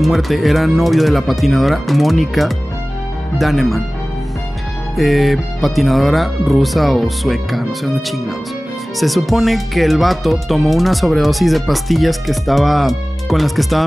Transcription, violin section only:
0.04 0.22 C5 medium
0.04 0.23 C6 medium
0.25 0.43 A#4 medium
0.25 0.43 A#5 medium
0.45 0.63 C5 medium
0.45 0.64 C6 medium
0.66 0.84 C#5 loud
0.66 0.84 C#6 medium
1.07 1.25 C5 loud
1.07 1.25 C6 medium
1.27 1.66 D#5 medium
1.27 1.66 D#6 medium
1.68 1.86 C5 medium
1.68 1.87 C6 medium
1.89 2.07 C#5 medium
1.89 2.07 C#6 medium
2.09 2.28 C5 medium
2.09 2.28 C6 medium
2.30 2.48 A#4 medium
2.30 2.48 A#5 medium
2.51 2.69 C5 medium
2.51 2.69 C6 medium
2.71 2.89 F5 medium
2.71 2.89 F6 medium
2.92 3.31 G4 medium
2.92 3.30 G5 medium
3.33 3.51 F5 medium
3.33 3.51 F6 medium
3.53 3.71 D#5 medium
3.53 3.72 D#6 medium
3.74 3.92 F5 medium
3.74 3.92 F6 medium
3.94 4.13 G4 medium
3.94 4.13 G5 medium
4.35 4.54 F5 medium
4.35 4.54 F6 medium
4.56 4.95 G#4 medium
4.56 4.95 G#5 medium
4.97 5.15 F5 medium
4.97 5.16 F6 medium
5.18 5.36 G4 medium
5.18 5.36 G5 medium
5.38 5.56 F5 medium
5.38 5.57 F6 medium
5.59 5.77 D#5 medium
5.59 5.77 D#6 medium
6.00 6.18 C5 medium
6.00 6.18 C6 medium
6.20 6.59 C#5 medium
6.20 6.59 C#6 medium
6.62 6.80 C5 medium
6.62 6.80 C6 medium
6.82 7.00 A#4 medium
6.82 7.01 A#5 medium
7.02 7.21 C5 medium
7.02 7.21 C6 medium
7.23 7.41 C#5 medium
7.23 7.42 C#6 medium
7.64 7.82 C5 medium
7.64 7.83 C6 medium
7.85 8.24 D#5 medium
7.85 8.24 D#6 medium
8.26 8.44 C5 medium
8.26 8.44 C6 medium
8.47 8.65 C#5 medium
8.47 8.65 C#6 medium
8.67 8.85 C5 medium
8.67 8.86 C6 medium
8.87 9.06 A#4 medium
8.87 9.06 A#5 medium
9.08 9.26 C5 medium
9.08 9.27 C6 medium
9.28 9.47 F5 medium
9.28 9.47 F6 medium
9.49 9.88 G4 medium
9.49 9.88 G5 medium
9.90 10.08 F5 medium
9.90 10.09 F6 medium
10.11 10.29 D#5 medium
10.11 10.29 D#6 medium
10.31 10.49 F5 medium
10.31 10.50 F6 medium
10.52 10.70 G4 medium
10.52 10.70 G5 medium
10.93 11.11 F5 medium
10.93 11.11 F6 medium
11.14 11.53 G#4 medium
11.14 11.52 G#5 loud
11.55 11.73 F5 medium
11.55 11.73 F6 medium
11.75 11.94 G4 medium
11.75 11.93 G5 medium
11.96 12.14 F5 medium
11.96 12.14 F6 medium
12.16 12.34 D#5 medium
12.16 12.35 D#6 medium
12.57 12.75 C5 loud
12.57 12.76 C6 medium
12.78 13.17 C#5 medium
12.78 13.17 C#6 medium
13.19 13.37 C5 medium
13.19 13.38 C6 medium
13.40 13.58 A#4 medium
13.40 13.58 A#5 medium
13.60 13.78 C5 medium
13.60 13.79 C6 medium

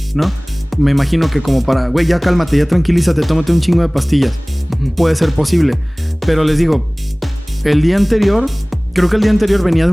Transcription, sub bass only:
0.00 0.14 G#1 medium
0.47 0.64 G#1 medium
0.86 0.93 A#1 loud
0.97 1.14 A#1 medium
1.47 1.64 A#1 medium
1.97 2.14 A#1 loud
2.47 2.64 A#1 medium
2.86 2.93 C#2 loud
2.97 3.14 C#2 medium
3.47 3.64 C#2 medium
3.97 4.14 C#2 medium
4.47 4.64 C#2 medium
4.86 4.93 D#2 loud
4.97 5.14 D#2 medium
5.47 5.64 D#2 medium
5.97 6.14 D#2 medium
6.47 6.64 D#1 medium
6.86 6.93 G#1 loud
6.97 7.14 G#1 medium
7.47 7.64 G#1 medium
7.97 8.14 G#1 medium
8.47 8.64 G#1 medium
8.86 8.93 A#1 loud
8.97 9.14 A#1 medium
9.47 9.64 A#1 medium

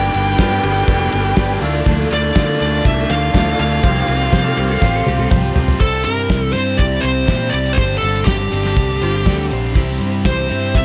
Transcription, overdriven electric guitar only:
0.00 0.39 G2 medium
0.00 0.39 D3 medium
0.00 0.14 G3 loud
0.00 0.14 B3 medium
0.00 0.14 D4 loud
0.00 0.12 G4 loud
0.13 0.37 G3 medium
0.13 0.38 B3 medium
0.13 0.39 D4 medium
0.13 0.39 G4 medium
0.38 0.64 G3 medium
0.38 0.64 B3 medium
0.38 0.63 D4 medium
0.38 0.62 G4 loud
0.63 1.37 G3 medium
0.63 1.37 B3 medium
0.63 1.37 D4 medium
0.63 1.38 G4 medium
1.37 1.60 G2 medium
1.37 1.61 D3 medium
1.37 1.61 G3 medium
1.37 1.61 B3 loud
1.37 1.61 D4 loud
1.37 1.61 G4 loud
1.61 1.84 D3 medium
1.61 1.85 A3 medium
1.61 1.86 D4 medium
1.61 1.87 F4 medium
1.85 2.34 D3 medium
1.85 2.11 A3 medium
1.85 2.10 D4 medium
1.85 2.10 F4 loud
2.10 2.35 A3 medium
2.10 2.36 D4 medium
2.10 2.38 F4 medium
2.36 2.85 D3 medium
2.36 2.61 A3 medium
2.36 2.61 D4 medium
2.36 2.60 F4 medium
2.61 3.33 A3 medium
2.61 3.34 D4 medium
2.61 3.35 F4 medium
3.34 3.82 D3 medium
3.34 3.60 A3 medium
3.34 3.58 D4 medium
3.34 3.57 F4 loud
3.58 3.83 A3 medium
3.58 3.82 D4 medium
3.58 3.82 F4 medium
3.83 4.32 C3 loud
3.83 4.31 F3 medium
3.83 4.09 G3 loud
3.83 4.08 C4 medium
3.83 4.06 F4 medium
4.07 4.32 G3 medium
4.07 4.33 C4 medium
4.07 4.33 F4 medium
4.32 4.82 F3 medium
4.32 4.58 G3 medium
4.32 4.58 C4 medium
4.32 4.56 F4 medium
4.57 5.30 G3 medium
4.57 5.31 C4 medium
4.57 5.31 F4 medium
5.30 5.78 C3 medium
5.30 5.79 F3 medium
5.30 5.56 G3 medium
5.30 5.55 C4 loud
5.30 5.54 F4 loud
5.55 5.79 G3 medium
5.55 5.79 C4 medium
5.55 5.78 F4 medium
5.80 6.53 C3 medium
5.80 6.55 G3 medium
5.80 6.54 C4 medium
5.80 6.53 E4 medium
5.80 6.54 G4 medium
6.54 7.26 C3 medium
6.54 7.28 G3 medium
6.54 7.28 C4 medium
6.54 7.27 E4 medium
6.54 7.29 G4 medium
7.27 7.76 C3 medium
7.27 7.77 G3 medium
7.27 7.77 C4 medium
7.27 7.77 E4 medium
7.27 7.78 G4 medium
7.76 8.50 G2 medium
7.76 8.50 D3 medium
7.76 8.52 G3 medium
7.76 8.51 C4 medium
7.76 8.50 D4 medium
7.76 8.50 G4 medium
8.51 9.23 G2 medium
8.51 9.24 D3 medium
8.51 9.25 G3 medium
8.51 9.26 C4 medium
8.51 9.24 D4 medium
8.51 9.27 G4 medium
9.24 9.73 G2 medium
9.24 9.73 D3 medium
9.24 9.74 G3 medium
9.24 9.74 C4 medium
9.24 9.74 D4 medium
9.24 9.75 G4 medium
9.73 10.47 C3 medium
9.73 10.50 G3 medium
9.73 10.50 C4 medium
9.73 10.48 E4 medium
9.73 10.48 G4 medium
10.48 10.85 C3 medium
10.48 10.85 G3 medium
10.48 10.85 C4 medium
10.48 10.85 E4 medium
10.48 10.85 G4 medium

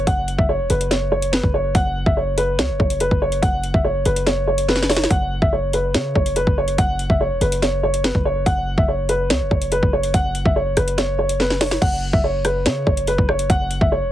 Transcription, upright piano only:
0.07 0.37 F#5 loud
0.38 0.48 E5 medium
0.49 0.68 C#5 medium
0.70 0.89 B4 medium
0.91 1.10 C#5 medium
1.12 1.31 C#5 medium
1.32 1.51 B4 medium
1.54 1.73 C#5 medium
1.75 2.05 F#5 loud
2.06 2.16 E5 medium
2.17 2.36 C#5 medium
2.38 2.56 B4 medium
2.59 2.78 C#5 medium
2.80 2.98 C#5 medium
3.01 3.19 B4 medium
3.22 3.41 C#5 medium
3.42 3.72 F#5 loud
3.74 3.84 E5 medium
3.85 4.03 C#5 medium
4.06 4.24 B4 medium
4.27 4.46 C#5 medium
4.48 4.66 C#5 medium
4.69 4.88 B4 medium
4.90 5.09 C#5 medium
5.10 5.40 F#5 loud
5.42 5.51 E5 medium
5.53 5.71 C#5 medium
5.74 5.92 B4 medium
5.95 6.13 C#5 medium
6.15 6.34 C#5 medium
6.36 6.55 B4 medium
6.58 6.76 C#5 medium
6.78 7.08 F#5 loud
7.10 7.19 E5 medium
7.21 7.39 C#5 medium
7.41 7.60 B4 medium
7.63 7.81 C#5 medium
7.83 8.02 C#5 medium
8.04 8.23 B4 medium
8.25 8.44 C#5 medium
8.46 8.76 F#5 loud
8.78 8.87 E5 medium
8.88 9.07 C#5 medium
9.09 9.28 B4 medium
9.30 9.49 C#5 medium
9.51 9.70 C#5 medium
9.72 9.91 B4 medium
9.93 10.12 C#5 medium
10.14 10.44 F#5 loud
10.46 10.55 E5 medium
10.56 10.75 C#5 medium
10.77 10.96 B4 medium
10.98 11.17 C#5 medium
11.19 11.38 C#5 medium
11.40 11.59 B4 medium
11.61 11.80 C#5 medium
11.82 12.11 F#5 loud
12.13 12.23 E5 medium
12.24 12.43 C#5 medium
12.45 12.64 B4 medium
12.66 12.85 C#5 medium
12.87 13.06 C#5 medium
13.08 13.26 B4 medium
13.29 13.48 C#5 medium
13.50 13.79 F#5 loud
13.81 13.90 E5 medium
13.92 14.11 C#5 medium

